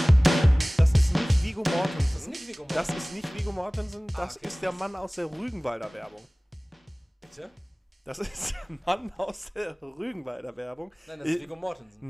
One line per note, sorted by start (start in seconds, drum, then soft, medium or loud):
0.09 kick medium
0.25 snare loud
0.25 open hi-hat medium
0.44 kick medium
0.60 open hi-hat medium
0.79 kick medium
0.95 kick medium
0.95 open hi-hat medium
1.15 snare soft
1.30 kick medium
1.30 open hi-hat medium
1.65 snare loud
1.65 open hi-hat medium
1.85 snare soft
2.00 kick medium
2.00 open hi-hat medium
2.35 open hi-hat medium
2.54 closed hi-hat soft
2.69 snare soft
2.69 open hi-hat medium
2.89 snare loud
3.05 open hi-hat medium
3.24 snare soft
3.39 kick medium
3.39 open hi-hat medium
3.74 kick loud
3.74 open hi-hat medium
3.93 closed hi-hat soft
4.09 kick medium
4.09 open hi-hat medium
4.44 snare loud
4.44 open hi-hat medium
4.63 snare soft
4.79 open hi-hat medium
5.13 open hi-hat medium
5.33 snare soft
5.48 kick medium
5.48 open hi-hat medium
5.83 snare medium
5.83 open hi-hat medium
6.03 snare soft
6.18 open hi-hat medium
6.52 kick loud
6.52 open hi-hat medium
6.72 snare soft
6.87 kick medium
6.87 open hi-hat medium
7.22 snare loud
7.22 open hi-hat medium
7.42 snare soft
7.57 kick medium
7.57 open hi-hat medium
7.92 open hi-hat medium
8.11 closed hi-hat soft
8.27 snare soft
8.27 open hi-hat medium
8.47 snare loud
8.62 snare medium
8.62 open hi-hat medium
8.82 snare soft
8.97 kick medium
8.97 open hi-hat medium
9.15 snare medium
9.15 open hi-hat medium